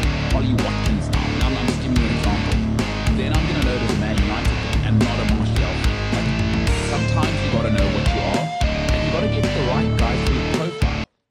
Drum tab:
CC |----------------|----------------|----------------|x---x---x---x---|
RD |x-x-x-x-x-x-x-x-|x-x-x-x-x-x-x-x-|x-x-x-x-x-x-----|----------------|
SD |----o-------o---|----o-------o---|----o-------o---|----o-------o---|
T1 |----------------|----------------|-------------o--|----------------|
T2 |----------------|----------------|--------------o-|----------------|
FT |----------------|----------------|---------------o|----------------|
BD |o-o---o-o-o---o-|o-o---o-o-o---o-|o-o---o-o-o-----|o-------o-o---o-|

CC |x---x---x---x---|
RD |----------------|
SD |----o-------o---|
T1 |----------------|
T2 |----------------|
FT |----------------|
BD |o-------o-o---o-|